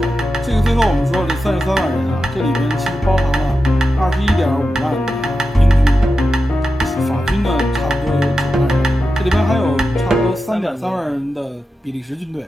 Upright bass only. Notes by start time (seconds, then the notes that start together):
Already playing: A#1
0.51 F#1
0.98 C2
1.77 F2
2.24 A#1
3.02 F#1
3.49 C2
4.28 F2
4.76 A#1
5.55 F#1
6.02 C2
6.81 F2
7.28 A#1
8.07 F#1
8.54 C2
9.32 F2
9.79 A#1
10.11 A#1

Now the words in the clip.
这个最后我们说这三十三万人啊，这里边其实包含了二十一点五万的英军，法军呢差不多有九万人，这里边还有差不多三点三万人的比利时军队。